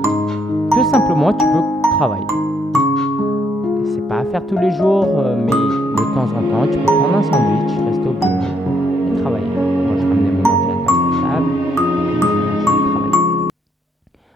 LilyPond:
<<
  \new Staff \with { instrumentName = "Music box" } { \time 6/8 \key des \major \tempo 4. = 44 c'''8. bes''16 aes''8 aes''8 bes''8 c'''8 | des'''2 r4 | ees'''8 c'''4 bes''8 aes''4 | ges''4 r4. bes''8 |
des'''4 ees'''8 ees'''8 des'''8 des'''8 | }
  \new Staff \with { instrumentName = "Felt piano" } { \time 6/8 \key des \major r2. | r2 f''16 ees''16 des''8 | r2. | r2. |
r2. | }
  \new Staff \with { instrumentName = "Felt piano" } { \clef bass \time 6/8 \key des \major aes,8 ees8 c'8 ees'4 ees8 | des8 aes8 f'8 aes'4 aes8 | des8 aes8 f'8 aes'8 aes8 f'8 | ges,8 des8 bes8 des'8 des8 bes8 |
f,8 des8 f8 aes8 des8 f8 | }
  \new Staff \with { instrumentName = "String section" } { \clef bass \time 6/8 \key des \major << { r2. | r2. | <ees des'>2. | <ges, bes>2. |
<f, ees'>2. | } \\ { r2. | r2. | f2. | des2.~ |
des2. | } >> }
>>